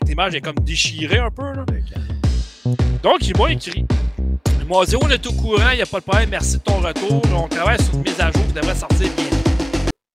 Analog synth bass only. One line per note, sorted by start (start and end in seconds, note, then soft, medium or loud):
2.24 2.41 B1 loud
2.65 2.74 B2 medium
2.79 2.96 B2 loud
3.21 3.29 B1 loud
3.48 3.57 B2 medium
3.76 3.85 B1 medium
3.90 4.07 B1 medium
4.18 4.35 C2 loud
4.46 4.63 C2 loud
4.87 4.96 C2 medium
5.01 5.19 G#1 medium
5.29 5.46 C2 medium
5.57 5.74 C2 loud
6.13 6.30 C2 loud
6.40 6.57 C2 loud
6.68 6.85 C#2 loud
7.10 7.18 C#3 loud
7.24 7.41 C#3 loud
7.65 7.74 C#2 medium
7.79 7.85 C#3 medium
7.93 8.02 C#3 loud
8.21 8.29 C#2 medium
8.35 8.52 C#2 loud
8.62 8.79 F#1 loud
8.90 9.07 G#1 loud
9.32 9.40 G#1 loud
9.46 9.63 G#1 loud
9.74 9.91 F#1 medium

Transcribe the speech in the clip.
que l'image est comme déchirée un peu. là. Donc, ils m'ont écrit. Ils m'ont dit On est au courant, il n'y a pas de problème, merci de ton retour. On travaille sur une mise à jour qui devrait sortir bientôt.